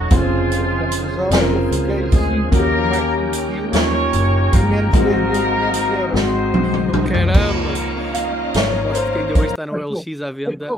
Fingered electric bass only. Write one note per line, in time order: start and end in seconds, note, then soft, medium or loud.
0.11 1.28 F1 loud
1.31 1.68 F1 medium
1.71 2.08 C#2 medium
2.12 2.49 D2 medium
2.52 3.69 D#2 medium
3.73 4.10 D#2 medium
4.14 4.51 F#1 medium
4.53 4.90 G1 medium
4.93 6.10 G#1 medium
6.14 6.51 G#1 medium
6.54 6.91 B1 medium
6.93 7.31 C2 medium
7.34 8.51 C#2 medium
8.55 9.56 G#1 medium